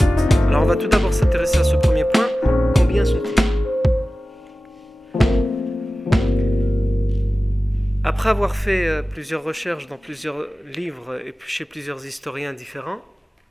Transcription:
Already playing: upright piano D#3 G3 A#3 C4 D#4 G4
0.00 fingered electric bass F1, upright piano D4 F4, kick, shaker
0.17 upright piano C4 D#4, shaker
0.28 fingered electric bass G1, upright piano F3 A3, kick, closed hi-hat
0.32 upright piano A#3 C4
0.47 vibraphone C5
0.62 vibraphone A4
0.92 fingered electric bass G1, snare, closed hi-hat
1.22 vibraphone C5, kick
1.53 fingered electric bass D2, closed hi-hat
1.83 vibraphone C5, kick, closed hi-hat
2.14 snare, closed hi-hat
2.42 fingered electric bass A#1, upright piano D#3 G#3
2.46 upright piano C4 C#4
2.76 fingered electric bass A#1, kick, closed hi-hat
2.94 vibraphone A#4
3.06 vibraphone G#4
3.25 snare
3.37 fingered electric bass G#1, snare, closed hi-hat
3.65 vibraphone C5
3.85 kick
5.14 upright piano F3
5.18 fingered electric bass G1, upright piano A3, vibraphone A#4, kick, snare
5.22 upright piano A#3
5.26 upright piano C4
6.06 upright piano F3
6.10 fingered electric bass G1, upright piano G3 A#3, vibraphone A#4, kick, snare
6.18 upright piano C4

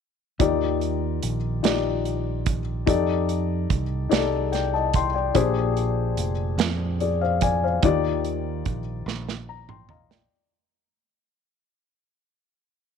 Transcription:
0.39 fingered electric bass D#2, grand piano D#3 D#4 F4 G4 D5, kick, closed hi-hat
0.81 closed hi-hat
1.23 fingered electric bass A#1, closed hi-hat
1.63 fingered electric bass A#1, grand piano D#4 F4 G4 D5, snare, closed hi-hat
2.05 closed hi-hat
2.46 kick, closed hi-hat
2.86 fingered electric bass F2, grand piano D#4 G4 A4 D5, kick, closed hi-hat
3.29 closed hi-hat
3.70 fingered electric bass C2, kick, closed hi-hat
4.09 fingered electric bass C2, grand piano D#4 G4 G#4 D5, snare, closed hi-hat
4.17 grand piano A4
4.52 grand piano D5 G5, snare, closed hi-hat
4.74 grand piano D#5 A5
4.94 grand piano G5 C6, kick, closed hi-hat
5.14 grand piano D5 G5
5.34 fingered electric bass A#1, grand piano A#2 D4 G4 G#4 C5, kick, closed hi-hat
5.77 closed hi-hat
6.17 fingered electric bass F1, closed hi-hat
6.58 fingered electric bass F2, snare, closed hi-hat
7.00 grand piano G#4 D5, closed hi-hat
7.21 grand piano C5 F5
7.41 grand piano D5 G#5, kick, closed hi-hat
7.64 grand piano C5 F5
7.83 fingered electric bass D#2, grand piano D#3 D#4 F4 G4 D5, kick, closed hi-hat
8.24 closed hi-hat
8.65 fingered electric bass A#1, kick, closed hi-hat
9.06 fingered electric bass A#1, snare
9.29 snare
9.49 grand piano A#5
9.69 grand piano G5 C6, mid tom
9.89 grand piano D#5 F5 A#5, floor tom
10.10 grand piano D5 G5, snare

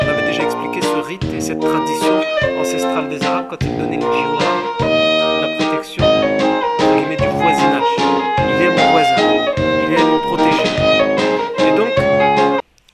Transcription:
0.01 tuba A#1, fiddle D5, kick, closed hi-hat
0.39 accordion D4 F4 A#4, fiddle A#4, closed hi-hat
0.81 accordion D4 F4 A#4, snare, closed hi-hat
1.21 tuba D#2, kick, closed hi-hat
1.61 accordion D#4 G4 A#4, fiddle A#4, closed hi-hat
2.01 accordion D#4 G4 A#4, snare, closed hi-hat
2.07 fiddle D#5
2.37 fiddle D5
2.42 tuba F2, fiddle C5, kick, closed hi-hat
2.81 accordion C4 F4 A4, closed hi-hat
3.21 accordion C4 F4 A4, snare, closed hi-hat
3.61 tuba A#1, kick, closed hi-hat
4.00 accordion D4 F4 A#4, fiddle A#4, closed hi-hat
4.40 accordion D4 F4 A#4, fiddle C5, snare, closed hi-hat
4.63 fiddle A#4
4.79 tuba D#2, fiddle D#5, kick, closed hi-hat
5.19 accordion D#4 G4 A#4, closed hi-hat
5.58 accordion D#4 G4 A#4, snare, closed hi-hat
5.99 tuba G#1, fiddle D#5, kick, crash
6.22 fiddle C#5
6.39 accordion C4 D#4 G#4, fiddle C5, snare, ride
6.64 fiddle A#4
6.79 tuba C2, accordion C4 D#4 G#4, fiddle C5, snare, ride
7.18 tuba C#2, fiddle C#5, kick, ride
7.40 fiddle G#4
7.58 accordion C#4 F4 G#4, fiddle C5, snare, ride
7.81 fiddle A#4
7.97 tuba F2, accordion C#4 F4 G#4, fiddle A#4, snare, ride
8.20 fiddle G#4
8.37 tuba G#1, fiddle C5, kick, ride
8.77 accordion C4 D#4 G#4, fiddle F5, snare, ride
9.16 tuba A#1, accordion C4 D#4 G#4, fiddle D#5, snare, ride
9.46 fiddle C#5
9.54 tuba D#2, fiddle C5, kick, ride
9.91 fiddle C5
9.96 accordion A#3 D#4 G4, fiddle A#4, snare, ride
10.20 tuba C#2
10.36 tuba C2, accordion A#3 D#4 G4, fiddle A#4, snare
10.51 snare
10.58 tuba A#1, fiddle D#5
10.64 snare
10.77 tuba G#1, fiddle D#5, kick, ride
10.99 fiddle C#5
11.17 accordion C4 D#4 G#4, fiddle C5, snare, ride
11.38 fiddle A#4
11.55 tuba C2, accordion C4 D#4, fiddle C5, snare, ride
11.59 accordion G#4
11.96 tuba C#2, fiddle C#5, kick, ride
12.21 fiddle G#4
12.37 accordion C#4 F4 G#4, fiddle C5, snare, ride
12.52 fiddle C5

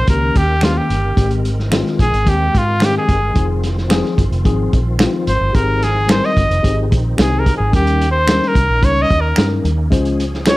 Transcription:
Already playing: tonewheel organ D#3 A#3 C#4 A#4
0.07 fingered electric bass C#2, tine electric piano D#3 A#3 C#4 G4, trumpet A#4, kick, closed hi-hat
0.36 fingered electric bass D#2, trumpet G4, kick, closed hi-hat
0.61 tine electric piano D#3 A#3 C#4 G4, trumpet F4, finger snap, snare, closed hi-hat
0.78 trumpet G4
0.90 fingered electric bass G1, closed hi-hat
1.16 fingered electric bass G#1, tine electric piano D#3 G#3 C4 G4, tonewheel organ G#3 C4, kick, closed hi-hat
1.31 closed hi-hat
1.45 closed hi-hat
1.59 snare
1.70 tine electric piano D#3 G#3 C4 F4, finger snap, snare, closed hi-hat
1.86 snare
1.99 fingered electric bass A#1, trumpet G#4, kick, closed hi-hat
2.13 fingered electric bass G#1, closed hi-hat
2.25 fingered electric bass D#2, tine electric piano D#3 G#3 C4 G4, trumpet G4, kick, closed hi-hat
2.55 fingered electric bass G#2, trumpet F4, kick, closed hi-hat
2.80 tine electric piano D#3 G#3 C4 G4, finger snap, snare, closed hi-hat
2.85 trumpet G4
2.98 trumpet G#4
3.09 fingered electric bass G1, kick, closed hi-hat
3.34 fingered electric bass F1, tonewheel organ D#3 F3 F4, tine electric piano F3 C4 D#4 G#4, kick, closed hi-hat
3.64 snare, closed hi-hat
3.78 snare
3.89 tine electric piano F3 C4 D#4 G#4, finger snap, snare, closed hi-hat
4.05 snare
4.18 fingered electric bass G1, kick, closed hi-hat
4.32 fingered electric bass F1, closed hi-hat
4.44 fingered electric bass G#1, tine electric piano F3 C4 D#4 G#4, kick, closed hi-hat
4.73 fingered electric bass A#1, kick, closed hi-hat
4.98 tine electric piano F3 C4 D#4 F4, finger snap, snare, closed hi-hat
5.27 fingered electric bass G#1, trumpet C5, closed hi-hat
5.41 fingered electric bass G1
5.53 fingered electric bass G#1, tonewheel organ D#3 C4 D#4, tine electric piano C4 D#4 G4 G#4, trumpet A#4, kick, closed hi-hat
5.82 trumpet G#4, snare, closed hi-hat
6.08 tine electric piano G3 C4 D#4 A#4, trumpet C5, finger snap, snare, closed hi-hat
6.24 trumpet D#5, snare
6.37 fingered electric bass G1, kick, closed hi-hat
6.50 fingered electric bass F1, closed hi-hat
6.63 fingered electric bass G#1, tine electric piano C4 D#4 G4 G#4, kick, closed hi-hat
6.92 fingered electric bass A#1, kick, closed hi-hat
7.17 fingered electric bass C2, tine electric piano C4 D#4 G4 G#4, trumpet G#4, finger snap, snare, closed hi-hat
7.39 trumpet A#4
7.46 kick, closed hi-hat
7.57 fingered electric bass G#1, trumpet G#4
7.73 fingered electric bass D#2, tine electric piano G3 C#4 D#4 A#4, tonewheel organ A#3 C#4, trumpet G4, kick, closed hi-hat
7.87 closed hi-hat
8.01 closed hi-hat
8.11 trumpet C5
8.27 tine electric piano G3 C#4 D#4 A#4, finger snap, snare, closed hi-hat
8.43 snare
8.48 trumpet A#4
8.55 fingered electric bass C2, kick, closed hi-hat
8.69 fingered electric bass A#1
8.81 fingered electric bass C#2, tine electric piano G3 C#4 D#4 C#5, trumpet C#5, kick, closed hi-hat
9.02 trumpet D#5
9.10 fingered electric bass D#2, kick, closed hi-hat
9.21 trumpet A#4
9.36 fingered electric bass G2, tine electric piano G3 C#4 D#4 A#4, finger snap, snare, closed hi-hat
9.64 fingered electric bass D#2, closed hi-hat
9.90 fingered electric bass C#2, tonewheel organ F3 G#4, tine electric piano G#3 C#4 F4 C5, kick, closed hi-hat
10.05 closed hi-hat
10.20 closed hi-hat
10.34 snare
10.46 tine electric piano G#3 C#4 F4 C5, trumpet C#5, finger snap, snare, closed hi-hat

